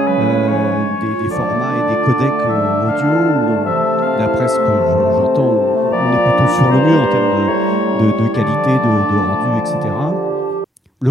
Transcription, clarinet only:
0.08 F#3
0.29 G#3
0.50 F3
0.72 G#3
0.92 C#4
1.13 F4
1.32 F3
1.51 A3
1.70 D4
1.90 F4
2.08 D4
2.30 A3
2.50 F3
2.68 A3
2.89 D4
3.09 F4
3.27 D4
3.48 A3
3.65 E3
3.84 A3
4.04 C4
4.21 E4
4.41 C4
4.59 A3
4.79 E3
4.99 A3
5.18 C4
5.38 E4
5.58 C4
5.76 A3
5.95 F3
6.15 A#3
6.33 D4
6.53 F4
6.72 G3
6.91 A#3
7.11 D4
7.31 E4
7.51 G3
7.71 A3
7.92 C#4
8.13 E4
8.35 D3
8.58 F3
8.80 A3
9.02 D4
9.25 A3
9.47 F3
9.69 D3
9.90 F3
10.10 G4

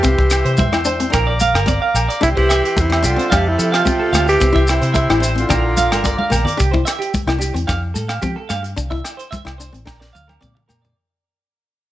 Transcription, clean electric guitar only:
0.45 C5
0.58 E5
0.86 C5
1.12 A#4
1.27 D5
1.41 F5
1.54 A#4
1.68 D5
1.82 F5
1.95 A#4
2.09 D5
2.22 G4
2.35 C5
2.49 E5
2.64 G4
3.04 G4
3.18 C5
3.30 F5
3.58 A4
3.72 F5
3.85 G4
3.99 A4
4.13 F5
4.28 G4
4.55 E5
4.81 C5
4.94 E5
5.22 C5
5.49 A#4
5.77 F5
5.91 A#4
6.05 D5
6.18 F5
6.32 A#4
6.45 D5
6.58 G4
6.71 C5
6.85 E5
6.99 G4
7.40 G4
7.54 muted clean electric guitar stroke
7.67 F5
7.94 A4
8.08 F5
8.22 G4
8.36 A4
8.49 F5
8.63 muted clean electric guitar stroke
8.90 E5
9.17 C5
9.31 E5
9.58 C5
9.86 A#4
10.00 D5
10.13 F5
10.28 A#4
10.41 D5
10.55 muted clean electric guitar stroke
10.68 A#4
10.82 D5

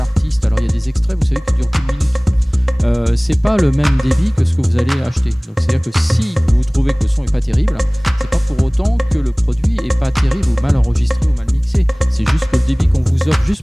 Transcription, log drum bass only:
Already playing: G#1
0.16 A#1
0.43 A#1
0.96 A1
1.48 A#1
2.01 B1
2.27 B1
2.53 B1
3.06 A#1
3.59 B1
4.11 B1
4.38 E2
4.64 E2
5.16 B1
5.57 D#2
5.69 E2
5.95 D#2
6.10 E2
6.37 D#2
6.48 G#1
6.75 G#1
7.27 G1
7.80 G#1
8.33 G#1
8.59 A#1
8.85 A#1
9.38 A1
9.90 A#1
10.43 B1
10.69 B1
10.95 B1
11.48 A#1
12.01 B1
12.53 B1
12.80 E2
13.06 E2

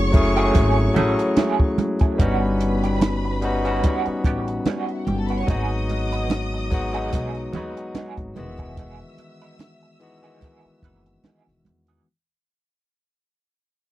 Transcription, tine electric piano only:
Already playing: F#3 A3 C#4 E4 G#4
0.12 F#3 A3 C#4 E4 G#4
0.35 F#3 A3 C#4 E4 G#4
0.94 F#3 A3 C#4 E4 G#4
2.18 G3 B3 C#4 D#4 F#4
3.42 G3 B3 C#4 D#4 F#4
3.63 G3 B3 C#4 D#4 F#4
5.47 F#3 G#3 A#3 D#4 F#4
5.55 B3
6.70 F#3 G#3 B3 D#4 F#4
6.92 F#3 G#3 B3 D#4 F#4
7.52 F#3 G#3 B3 D#4 F#4
8.35 D#3 E3 G#3 B3 F#4
9.99 E3 G#3 B3 D#4 F#4
10.21 D#3 E3 G#3 B3 F#4

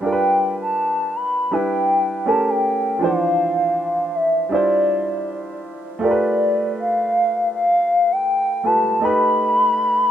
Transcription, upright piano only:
0.01 G3 D4 F4
0.06 A#4
0.12 B4
1.51 G3 D4 E4 B4
2.26 A3 C#4 G4 A#4
2.99 E3 F3 D4
3.04 C5
4.49 G3 D4 E4 F4
4.55 C5
5.99 A3 F4 G4
6.04 A#4
6.11 B4
8.64 A3 F4 G4 B4
9.00 A3 D#4 G4
9.05 B4

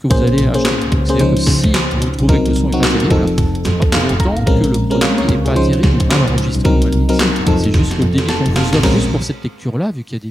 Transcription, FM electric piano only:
0.10 A#3 C#4 G#4 C5
0.54 A#3 C#4 G#4 C5
1.09 A#3 C#4 G#4 C5
1.20 F3 C#4 D#4 C5
2.28 F#3 C4 D#4 A#4
2.73 F#3 C4 D#4 F#4
3.10 F3 C4 D#4 A4
3.93 F5
4.20 A#5
4.46 G#3 C4 C#4 A#4
4.90 G#3 C4 C#4 A#4
5.01 C#5 F5
5.18 A#4 C#5
5.28 A#4
5.45 F4 G#4
5.55 F3 C#4 D#4 C5
6.64 F#3 C4 D#4 A#4
7.09 F#3 C4 D#4 A#4
7.47 F3 C4 D#4 A4
8.29 A5
8.56 F5
8.83 G#3 C4 C#4 A#4

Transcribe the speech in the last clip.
que vous allez acheter. Donc c'est-à-dire que si vous trouvez que le son est pas terrible, c'est pas pour autant que le produit est pas terrible ou mal enregistré ou mal mixé. C'est juste que le débit qu'on vous offre juste pour cette lecture-là, vu qu'il y a